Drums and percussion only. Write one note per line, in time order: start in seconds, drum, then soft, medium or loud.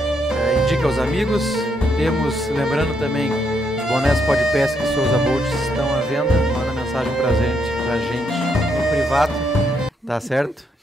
0.07 darbuka ka soft
0.30 riq medium
0.30 darbuka tek medium
0.30 frame drum medium
0.56 riq medium
0.56 frame drum medium
0.56 darbuka dum medium
0.82 riq soft
1.06 riq medium
1.06 darbuka tek medium
1.06 frame drum medium
1.81 riq medium
1.81 frame drum medium
1.81 darbuka dum medium
2.06 riq soft
2.06 darbuka tek medium
2.06 frame drum medium
2.56 darbuka tek medium
2.56 frame drum medium
2.81 riq medium
2.81 frame drum medium
2.81 darbuka dum medium
3.07 riq soft
3.31 riq soft
3.31 darbuka tek medium
3.31 frame drum medium
4.06 riq medium
4.06 darbuka dum medium
4.06 frame drum medium
4.30 riq soft
4.30 darbuka tek medium
4.30 frame drum medium
4.55 darbuka ka soft
4.80 riq soft
4.80 darbuka tek medium
4.80 frame drum medium
5.04 riq medium
5.04 frame drum medium
5.04 darbuka dum medium
5.30 riq soft
5.54 riq soft
5.54 darbuka tek medium
5.54 frame drum medium
6.29 riq medium
6.29 darbuka dum medium
6.29 frame drum medium
6.55 riq medium
6.55 darbuka tek medium
6.55 frame drum medium
6.80 riq soft
6.80 darbuka ka soft
7.05 riq medium
7.05 darbuka tek medium
7.05 frame drum medium
7.30 riq medium
7.30 frame drum medium
7.30 darbuka dum medium
7.54 riq soft
7.79 riq soft
7.79 darbuka tek medium
7.79 frame drum medium
8.03 riq medium
8.03 darbuka ka soft
8.16 riq medium
8.28 riq medium
8.41 riq medium
8.55 riq medium
8.55 darbuka dum medium
8.55 frame drum loud
8.79 riq soft
8.79 darbuka tek medium
8.79 frame drum medium
9.30 riq soft
9.30 darbuka tek medium
9.30 frame drum medium
9.55 riq medium
9.55 darbuka dum medium
9.55 frame drum medium
9.79 riq soft